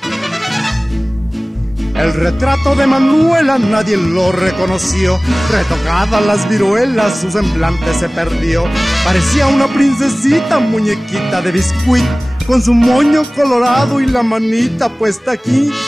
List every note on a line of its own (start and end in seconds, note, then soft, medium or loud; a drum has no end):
0.71 1.31 A#1 medium
1.55 2.14 G#1 medium
1.95 2.09 G#3 medium
1.95 2.09 C4 medium
1.95 2.09 D#4 medium
1.95 2.09 G#4 medium
2.18 2.37 C2 medium
2.39 2.78 D#2 medium
2.79 2.92 G#3 medium
2.79 2.93 C4 medium
2.79 2.93 D#4 medium
2.79 2.93 G#4 medium
3.00 3.11 G#3 medium
3.00 3.11 C4 medium
3.00 3.11 D#4 medium
3.00 3.11 G#4 medium
3.21 high tom medium
3.42 muted clean electric guitar stroke soft
3.63 3.76 G#3 medium
3.63 3.77 C4 medium
3.63 3.77 D#4 medium
3.63 3.77 G#4 medium
3.63 mid tom medium
4.05 mid tom medium
4.26 mid tom medium
4.47 4.60 G#3 medium
4.47 4.60 C4 medium
4.47 4.60 D#4 medium
4.47 4.61 G#4 medium
4.47 floor tom medium
4.68 floor tom medium
4.90 5.49 D#2 loud
5.30 5.44 A#3 medium
5.30 5.44 D#4 medium
5.30 5.44 F#4 medium
5.30 5.44 A#4 medium
5.53 5.72 C2 medium
5.74 6.13 A#1 loud
6.13 6.27 A#3 medium
6.13 6.27 D#4 medium
6.13 6.28 F#4 medium
6.13 6.28 A#4 loud
6.36 6.46 A#3 medium
6.36 6.46 D#4 medium
6.36 6.46 F#4 medium
6.36 6.45 A#4 medium
6.78 muted clean electric guitar stroke soft
6.98 7.11 A#3 medium
6.98 7.11 D#4 loud
6.98 7.11 F#4 loud
6.98 7.11 A#4 medium
7.41 8.00 A#1 medium
7.82 7.95 A#3 medium
7.82 7.95 D#4 medium
7.82 7.95 F#4 medium
7.82 7.95 A#4 medium
8.24 8.83 G#1 loud
8.65 8.78 G#3 medium
8.65 8.78 C4 medium
8.65 8.79 D#4 medium
8.65 8.79 G#4 medium
8.87 9.06 C2 medium
9.08 9.47 D#2 medium
9.48 9.61 G#3 medium
9.48 9.62 C4 medium
9.48 9.62 D#4 medium
9.48 9.62 G#4 medium
9.70 9.80 G#3 medium
9.70 9.80 C4 medium
9.70 9.80 D#4 medium
9.70 9.80 G#4 medium
10.31 10.45 G#3 medium
10.31 10.45 C4 medium
10.31 10.46 D#4 medium
10.31 10.46 G#4 medium
10.52 10.63 G#3 medium
10.52 10.64 C4 medium
10.52 10.63 D#4 medium
10.52 10.63 G#4 medium
11.15 11.28 G#3 medium
11.15 11.29 C4 medium
11.15 11.29 D#4 medium
11.15 11.29 G#4 medium
11.57 12.18 D#2 medium
11.57 closed hi-hat medium
11.79 closed hi-hat medium
11.99 12.12 A#3 medium
11.99 12.12 D#4 medium
11.99 12.13 F#4 medium
11.99 12.13 A#4 medium
11.99 closed hi-hat medium
12.20 12.40 C2 medium
12.20 closed hi-hat soft
12.40 12.81 A#1 loud
12.40 kick medium
12.40 cross-stick loud
12.40 closed hi-hat loud
12.62 closed hi-hat soft
12.82 12.95 A#3 medium
12.82 12.96 D#4 medium
12.82 12.96 F#4 medium
12.82 12.96 A#4 medium
12.82 closed hi-hat medium
13.04 13.15 A#3 medium
13.04 13.14 D#4 medium
13.04 13.14 F#4 medium
13.04 13.14 A#4 medium
13.04 closed hi-hat soft
13.24 closed hi-hat medium
13.45 muted clean electric guitar stroke soft
13.45 closed hi-hat soft
13.66 13.80 A#3 medium
13.66 13.80 D#4 loud
13.66 13.80 F#4 medium
13.66 13.80 A#4 medium
13.66 closed hi-hat loud
13.88 closed hi-hat soft
14.08 14.15 A#1 loud
14.08 kick loud
14.08 cross-stick loud
14.08 closed hi-hat medium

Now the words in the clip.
El retrato de Manuela nadie lo reconoció. Retocadas las viruelas, su semblante se perdió. Parecía una princesita, muñequita de biscuit con su moño colorado y la manita puesta aquí,